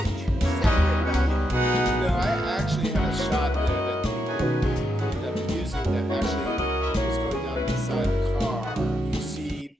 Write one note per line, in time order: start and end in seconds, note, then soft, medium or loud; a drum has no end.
0.00 1.48 C#3 medium
0.05 0.40 F#2 loud
0.05 0.77 F#3 medium
0.05 0.77 A#3 medium
0.05 0.77 E4 medium
0.05 kick soft
0.05 snare soft
0.05 ride medium
0.28 kick medium
0.41 0.76 E2 loud
0.41 0.62 E3 medium
0.41 0.62 A#3 medium
0.41 0.63 A#3 medium
0.41 0.62 C#4 medium
0.41 0.63 E4 medium
0.41 0.63 F#4 medium
0.41 0.63 C#5 loud
0.41 kick soft
0.41 snare soft
0.41 hi-hat pedal medium
0.41 ride medium
0.64 0.99 G3 medium
0.64 0.99 B3 medium
0.64 0.99 C#4 loud
0.64 0.99 D#4 medium
0.64 0.99 G4 loud
0.64 0.99 B4 loud
0.64 0.99 D#5 loud
0.64 kick loud
0.64 crash loud
0.77 1.12 D#2 loud
0.77 1.50 G3 medium
0.77 2.93 B3 medium
0.77 1.50 D#4 medium
1.02 1.25 B3 loud
1.02 1.26 C#4 loud
1.02 1.26 F#4 loud
1.02 1.26 G4 loud
1.02 1.26 B4 loud
1.02 1.26 F#5 loud
1.14 1.49 C#2 medium
1.14 kick soft
1.14 hi-hat pedal medium
1.14 ride medium
1.27 1.49 G3 medium
1.27 1.49 B3 medium
1.27 1.49 C#4 medium
1.27 1.49 D#4 medium
1.27 1.49 G4 medium
1.27 1.49 B4 medium
1.27 1.49 D#5 medium
1.49 1.85 B1 medium
1.49 2.21 D#3 medium
1.49 2.21 G#3 medium
1.49 2.05 B3 loud
1.49 2.06 D#4 loud
1.49 2.21 F#4 medium
1.49 2.05 F#4 loud
1.49 2.06 G#4 loud
1.49 2.06 B4 loud
1.49 2.06 F#5 loud
1.49 kick soft
1.49 ride medium
1.62 snare soft
1.74 snare soft
1.86 2.21 A#1 medium
1.86 kick soft
1.86 snare soft
1.86 hi-hat pedal medium
1.86 ride medium
2.09 2.78 A3 medium
2.09 2.78 B3 medium
2.09 2.78 F4 medium
2.09 2.78 A4 medium
2.09 2.79 E5 medium
2.09 2.78 F5 loud
2.09 kick medium
2.21 2.43 A1 medium
2.21 2.94 C#3 medium
2.21 2.94 A3 medium
2.21 2.93 F4 medium
2.21 kick soft
2.21 ride medium
2.44 muted upright bass stroke soft
2.58 2.79 G1 medium
2.58 hi-hat pedal medium
2.58 mid tom medium
2.71 mid tom medium
2.81 muted upright bass stroke soft
2.81 snare medium
2.94 3.30 F#1 medium
2.94 3.95 G#3 medium
2.94 3.96 C#4 medium
2.94 3.49 E4 medium
2.94 3.96 F#4 medium
2.94 3.49 A#4 medium
2.94 3.96 A#4 medium
2.94 3.49 C#5 medium
2.94 3.49 F#5 loud
2.94 kick medium
2.94 crash medium
3.18 3.30 A#3 medium
3.18 3.30 E4 medium
3.18 3.31 F#4 medium
3.18 3.31 C#5 loud
3.31 3.66 C#2 medium
3.31 3.53 G#3 medium
3.31 3.53 C#4 medium
3.31 3.53 E4 medium
3.31 3.53 B4 medium
3.31 kick soft
3.31 snare medium
3.31 hi-hat pedal medium
3.31 ride medium
3.53 3.68 B3 medium
3.53 4.01 E4 medium
3.53 3.68 E4 medium
3.53 3.68 G#4 medium
3.53 4.01 A#4 medium
3.53 4.01 C#5 medium
3.53 3.67 D#5 loud
3.53 4.01 F#5 medium
3.53 ride soft
3.67 4.02 F#2 medium
3.67 4.02 C#4 medium
3.67 4.02 F#4 medium
3.67 4.02 A#4 medium
3.67 4.02 D#5 loud
3.67 kick soft
3.67 ride medium
4.03 4.39 A#2 medium
4.03 4.41 A#3 medium
4.03 4.41 E4 medium
4.03 4.40 F#4 medium
4.03 4.41 C#5 loud
4.03 kick soft
4.03 snare medium
4.03 hi-hat pedal medium
4.03 ride medium
4.26 4.74 D#4 loud
4.26 4.74 A4 medium
4.26 4.74 B4 medium
4.26 4.74 G#5 loud
4.26 ride soft
4.39 4.75 B2 medium
4.39 5.41 D#3 medium
4.39 4.63 A3 medium
4.39 5.41 C#4 medium
4.39 4.63 D#4 medium
4.39 5.42 F#4 medium
4.39 4.63 F#4 medium
4.39 5.41 G#4 soft
4.39 4.63 B4 medium
4.39 kick soft
4.39 ride medium
4.62 5.00 F#3 medium
4.62 5.00 B3 medium
4.62 5.00 D#4 medium
4.62 5.00 G#4 medium
4.62 kick medium
4.62 crash medium
4.76 5.11 G#2 medium
4.76 hi-hat pedal medium
4.99 5.13 E3 medium
4.99 5.13 A3 medium
4.99 5.13 C#4 medium
4.99 5.08 D#4 medium
4.99 5.13 G#4 medium
4.99 5.08 A4 medium
4.99 5.08 B4 medium
4.99 5.08 F#5 medium
4.99 ride soft
5.12 5.48 F#2 loud
5.12 5.69 F#3 medium
5.12 5.69 B3 medium
5.12 5.69 D#4 medium
5.12 5.69 A4 medium
5.12 kick soft
5.12 ride medium
5.35 snare medium
5.48 5.60 D#2 medium
5.48 kick soft
5.48 snare medium
5.48 hi-hat pedal medium
5.48 ride medium
5.60 5.72 B1 medium
5.71 5.84 A1 medium
5.71 5.81 E4 medium
5.71 5.81 A#4 medium
5.71 5.81 C#5 medium
5.71 5.81 F#5 loud
5.84 6.20 F#2 medium
5.84 6.86 G#3 medium
5.84 6.87 C#4 medium
5.84 6.87 F#4 medium
5.84 6.87 A#4 medium
5.84 kick soft
5.84 ride medium
6.10 6.22 A#3 medium
6.10 6.22 E4 medium
6.10 6.22 F#4 medium
6.10 6.22 C#5 medium
6.21 6.43 D#2 medium
6.21 6.45 G#3 medium
6.21 6.46 C#4 medium
6.21 6.77 E4 medium
6.21 6.44 E4 medium
6.21 6.77 A#4 medium
6.21 6.46 B4 medium
6.21 6.77 C#5 medium
6.21 6.77 F#5 loud
6.21 kick soft
6.21 snare medium
6.21 hi-hat pedal medium
6.21 ride medium
6.44 6.59 B3 medium
6.44 6.59 E4 medium
6.44 6.59 G#4 medium
6.44 6.58 D#5 loud
6.44 muted upright bass stroke soft
6.58 6.93 C#2 medium
6.58 6.93 C#4 medium
6.58 6.93 F#4 medium
6.58 6.93 A#4 medium
6.58 6.93 D#5 loud
6.58 kick soft
6.58 ride medium
6.81 6.90 E4 loud
6.81 6.90 A#4 medium
6.81 6.90 C#5 medium
6.81 6.90 E5 loud
6.94 7.30 A#1 medium
6.94 7.32 A#3 medium
6.94 7.32 E4 medium
6.94 7.32 F#4 medium
6.94 7.32 C#5 loud
6.94 kick soft
6.94 snare medium
6.94 hi-hat pedal medium
6.94 ride medium
7.31 7.66 C#2 medium
7.31 7.53 E3 medium
7.31 7.53 B3 medium
7.31 7.53 C#4 medium
7.31 7.53 G#4 medium
7.31 kick soft
7.31 ride medium
7.56 7.89 G#3 medium
7.56 7.89 C#4 medium
7.56 7.89 E4 medium
7.56 7.89 B4 loud
7.67 8.03 B1 medium
7.67 kick soft
7.67 snare medium
7.67 hi-hat pedal medium
7.67 ride medium
7.89 8.05 F#3 medium
7.89 8.02 G#3 medium
7.89 8.05 B3 medium
7.89 8.02 C#4 medium
7.89 8.05 D#4 medium
7.89 8.03 F#4 medium
7.89 8.03 A#4 medium
7.89 8.05 A#4 medium
7.89 ride soft
8.04 8.39 F#1 medium
8.04 8.60 F#3 medium
8.04 8.60 C#4 medium
8.04 8.60 E4 medium
8.04 8.60 A#4 medium
8.04 kick soft
8.04 ride medium
8.40 8.75 A#1 medium
8.40 kick soft
8.40 snare medium
8.40 hi-hat pedal soft
8.40 ride medium
8.63 8.73 D#4 loud
8.63 8.72 A4 medium
8.63 8.73 B4 medium
8.63 8.73 F#5 loud
8.63 ride soft
8.76 9.12 B1 medium
8.76 9.61 D#3 medium
8.76 9.61 G#3 medium
8.76 9.61 C#4 medium
8.76 9.61 F#4 medium
8.76 kick soft
8.76 ride medium
9.13 9.48 D#2 medium
9.13 kick soft
9.13 snare medium
9.13 hi-hat pedal medium
9.13 ride medium
9.36 ride soft
9.49 9.61 F#2 medium
9.49 kick soft
9.49 ride medium